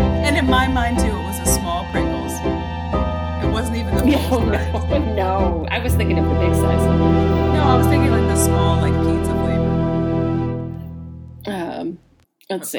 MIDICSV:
0, 0, Header, 1, 13, 480
1, 0, Start_track
1, 0, Tempo, 983607
1, 948, Time_signature, 4, 2, 24, 8
1, 5975, End_track
2, 0, Start_track
2, 0, Title_t, "Violin section"
2, 0, Program_c, 0, 48
2, 0, Note_on_c, 0, 79, 36
2, 0, Note_on_c, 0, 81, 29
2, 0, Note_on_c, 0, 82, 34
2, 1650, Note_off_c, 0, 82, 0
2, 2611, Note_off_c, 0, 81, 0
2, 2612, Note_off_c, 0, 79, 0
2, 2876, Note_on_c, 0, 83, 31
2, 3352, Note_on_c, 0, 89, 29
2, 4530, Note_off_c, 0, 89, 0
2, 4533, Note_off_c, 0, 83, 0
2, 5975, End_track
3, 0, Start_track
3, 0, Title_t, "Music box"
3, 0, Program_c, 1, 10
3, 1430, Note_on_c, 1, 75, 16
3, 1433, Note_on_c, 1, 87, 17
3, 2850, Note_off_c, 1, 75, 0
3, 2851, Note_off_c, 1, 87, 0
3, 5975, End_track
4, 0, Start_track
4, 0, Title_t, "Violin section"
4, 0, Program_c, 2, 48
4, 235, Note_on_c, 2, 72, 26
4, 274, Note_off_c, 2, 72, 0
4, 476, Note_on_c, 2, 72, 25
4, 516, Note_off_c, 2, 72, 0
4, 713, Note_on_c, 2, 72, 24
4, 752, Note_off_c, 2, 72, 0
4, 952, Note_on_c, 2, 72, 25
4, 991, Note_off_c, 2, 72, 0
4, 1188, Note_on_c, 2, 72, 20
4, 1227, Note_off_c, 2, 72, 0
4, 1436, Note_on_c, 2, 72, 20
4, 1475, Note_off_c, 2, 72, 0
4, 1676, Note_on_c, 2, 72, 21
4, 1715, Note_off_c, 2, 72, 0
4, 1915, Note_on_c, 2, 72, 21
4, 1954, Note_off_c, 2, 72, 0
4, 2151, Note_on_c, 2, 72, 20
4, 2190, Note_off_c, 2, 72, 0
4, 2394, Note_on_c, 2, 72, 21
4, 2433, Note_off_c, 2, 72, 0
4, 2634, Note_on_c, 2, 72, 19
4, 2674, Note_off_c, 2, 72, 0
4, 2874, Note_on_c, 2, 71, 40
4, 5075, Note_off_c, 2, 71, 0
4, 5975, End_track
5, 0, Start_track
5, 0, Title_t, "Violin section"
5, 0, Program_c, 3, 48
5, 233, Note_on_c, 3, 67, 25
5, 272, Note_off_c, 3, 67, 0
5, 469, Note_on_c, 3, 67, 26
5, 508, Note_off_c, 3, 67, 0
5, 714, Note_on_c, 3, 67, 23
5, 753, Note_off_c, 3, 67, 0
5, 948, Note_on_c, 3, 67, 26
5, 987, Note_off_c, 3, 67, 0
5, 1191, Note_on_c, 3, 67, 21
5, 1230, Note_off_c, 3, 67, 0
5, 1432, Note_on_c, 3, 67, 22
5, 1471, Note_off_c, 3, 67, 0
5, 1670, Note_on_c, 3, 67, 19
5, 1709, Note_off_c, 3, 67, 0
5, 1911, Note_on_c, 3, 67, 20
5, 1950, Note_off_c, 3, 67, 0
5, 2149, Note_on_c, 3, 67, 19
5, 2188, Note_off_c, 3, 67, 0
5, 2390, Note_on_c, 3, 67, 21
5, 2429, Note_off_c, 3, 67, 0
5, 2632, Note_on_c, 3, 67, 18
5, 2671, Note_off_c, 3, 67, 0
5, 2867, Note_on_c, 3, 67, 40
5, 5069, Note_off_c, 3, 67, 0
5, 5975, End_track
6, 0, Start_track
6, 0, Title_t, "Viola section"
6, 0, Program_c, 4, 48
6, 229, Note_on_c, 4, 64, 25
6, 268, Note_off_c, 4, 64, 0
6, 472, Note_on_c, 4, 64, 25
6, 511, Note_off_c, 4, 64, 0
6, 714, Note_on_c, 4, 64, 22
6, 753, Note_off_c, 4, 64, 0
6, 952, Note_on_c, 4, 64, 23
6, 991, Note_off_c, 4, 64, 0
6, 1193, Note_on_c, 4, 64, 21
6, 1232, Note_off_c, 4, 64, 0
6, 1431, Note_on_c, 4, 64, 21
6, 1470, Note_off_c, 4, 64, 0
6, 1673, Note_on_c, 4, 64, 20
6, 1712, Note_off_c, 4, 64, 0
6, 1912, Note_on_c, 4, 64, 19
6, 1952, Note_off_c, 4, 64, 0
6, 2150, Note_on_c, 4, 64, 18
6, 2189, Note_off_c, 4, 64, 0
6, 2392, Note_on_c, 4, 64, 19
6, 2431, Note_off_c, 4, 64, 0
6, 2629, Note_on_c, 4, 64, 18
6, 2668, Note_off_c, 4, 64, 0
6, 2868, Note_on_c, 4, 64, 36
6, 5070, Note_off_c, 4, 64, 0
6, 5975, End_track
7, 0, Start_track
7, 0, Title_t, "French horn section"
7, 0, Program_c, 5, 60
7, 0, Note_on_c, 5, 55, 32
7, 0, Note_on_c, 5, 64, 33
7, 174, Note_off_c, 5, 55, 0
7, 175, Note_off_c, 5, 64, 0
7, 948, Note_on_c, 5, 55, 25
7, 949, Note_on_c, 5, 64, 25
7, 1132, Note_off_c, 5, 55, 0
7, 1133, Note_off_c, 5, 64, 0
7, 1912, Note_on_c, 5, 64, 22
7, 1913, Note_on_c, 5, 55, 23
7, 2094, Note_off_c, 5, 64, 0
7, 2095, Note_off_c, 5, 55, 0
7, 2872, Note_on_c, 5, 55, 36
7, 2873, Note_on_c, 5, 64, 37
7, 5073, Note_off_c, 5, 55, 0
7, 5074, Note_off_c, 5, 64, 0
7, 5975, End_track
8, 0, Start_track
8, 0, Title_t, "Trombone section"
8, 0, Program_c, 6, 61
8, 0, Note_on_c, 6, 48, 33
8, 0, Note_on_c, 6, 52, 34
8, 176, Note_off_c, 6, 48, 0
8, 176, Note_off_c, 6, 52, 0
8, 947, Note_on_c, 6, 52, 25
8, 949, Note_on_c, 6, 48, 27
8, 1132, Note_off_c, 6, 52, 0
8, 1133, Note_off_c, 6, 48, 0
8, 1907, Note_on_c, 6, 48, 25
8, 1909, Note_on_c, 6, 52, 24
8, 2092, Note_off_c, 6, 48, 0
8, 2093, Note_off_c, 6, 52, 0
8, 2865, Note_on_c, 6, 47, 39
8, 2866, Note_on_c, 6, 52, 39
8, 5066, Note_off_c, 6, 47, 0
8, 5067, Note_off_c, 6, 52, 0
8, 5975, End_track
9, 0, Start_track
9, 0, Title_t, "Synth drone"
9, 0, Program_c, 7, 95
9, 0, Note_on_c, 7, 40, 61
9, 931, Note_off_c, 7, 40, 0
9, 958, Note_on_c, 7, 40, 54
9, 2854, Note_off_c, 7, 40, 0
9, 2873, Note_on_c, 7, 40, 62
9, 5074, Note_off_c, 7, 40, 0
9, 5975, End_track
10, 0, Start_track
10, 0, Title_t, "Timpani"
10, 0, Program_c, 8, 47
10, 2869, Note_on_c, 8, 40, 30
10, 5070, Note_off_c, 8, 40, 0
10, 5975, End_track
11, 0, Start_track
11, 0, Title_t, "Cello section"
11, 0, Program_c, 10, 48
11, 233, Note_on_c, 10, 36, 30
11, 272, Note_off_c, 10, 36, 0
11, 474, Note_on_c, 10, 36, 27
11, 513, Note_off_c, 10, 36, 0
11, 713, Note_on_c, 10, 36, 25
11, 752, Note_off_c, 10, 36, 0
11, 952, Note_on_c, 10, 36, 26
11, 991, Note_off_c, 10, 36, 0
11, 1192, Note_on_c, 10, 36, 24
11, 1231, Note_off_c, 10, 36, 0
11, 1431, Note_on_c, 10, 36, 22
11, 1470, Note_off_c, 10, 36, 0
11, 1671, Note_on_c, 10, 36, 23
11, 1710, Note_off_c, 10, 36, 0
11, 1910, Note_on_c, 10, 36, 25
11, 1949, Note_off_c, 10, 36, 0
11, 2150, Note_on_c, 10, 36, 20
11, 2190, Note_off_c, 10, 36, 0
11, 2391, Note_on_c, 10, 36, 21
11, 2430, Note_off_c, 10, 36, 0
11, 2629, Note_on_c, 10, 36, 19
11, 2668, Note_off_c, 10, 36, 0
11, 2870, Note_on_c, 10, 40, 39
11, 5071, Note_off_c, 10, 40, 0
11, 5975, End_track
12, 0, Start_track
12, 0, Title_t, "Double bass section"
12, 0, Program_c, 11, 48
12, 234, Note_on_c, 11, 36, 31
12, 273, Note_off_c, 11, 36, 0
12, 472, Note_on_c, 11, 36, 28
12, 511, Note_off_c, 11, 36, 0
12, 712, Note_on_c, 11, 36, 26
12, 751, Note_off_c, 11, 36, 0
12, 954, Note_on_c, 11, 36, 27
12, 993, Note_off_c, 11, 36, 0
12, 1196, Note_on_c, 11, 36, 23
12, 1235, Note_off_c, 11, 36, 0
12, 1433, Note_on_c, 11, 36, 23
12, 1472, Note_off_c, 11, 36, 0
12, 1675, Note_on_c, 11, 36, 22
12, 1714, Note_off_c, 11, 36, 0
12, 1912, Note_on_c, 11, 36, 22
12, 1951, Note_off_c, 11, 36, 0
12, 2151, Note_on_c, 11, 36, 23
12, 2190, Note_off_c, 11, 36, 0
12, 2390, Note_on_c, 11, 36, 22
12, 2429, Note_off_c, 11, 36, 0
12, 2629, Note_on_c, 11, 36, 23
12, 2668, Note_off_c, 11, 36, 0
12, 2871, Note_on_c, 11, 28, 40
12, 5073, Note_off_c, 11, 28, 0
12, 5975, End_track
13, 0, Start_track
13, 0, Title_t, "Taiko and cinematic ensemble drums"
13, 350, Note_on_c, 9, 41, 48
13, 399, Note_off_c, 9, 41, 0
13, 711, Note_on_c, 9, 41, 53
13, 759, Note_off_c, 9, 41, 0
13, 2870, Note_on_c, 9, 43, 52
13, 2919, Note_off_c, 9, 43, 0
13, 5975, End_track
0, 0, End_of_file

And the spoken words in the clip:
And in my mind too, it was a small Pringles. It wasn't even the full No, size. no, no. I was thinking of the big size. No, I was thinking like the small, like pizza flavored one. Um, let's but see.